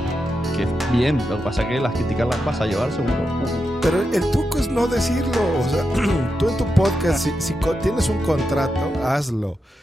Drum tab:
TB |--x---x---x---x-|--x---x---x---x-|--x---x---x-----|
CP |----x-------x---|----x-------x---|----x-----------|
SD |----------------|----------------|------------o---|
T2 |----------------|----------------|--------------o-|
FT |----------------|----------------|---------------o|
BD |--------o-------|o-------o-------|o-------o-------|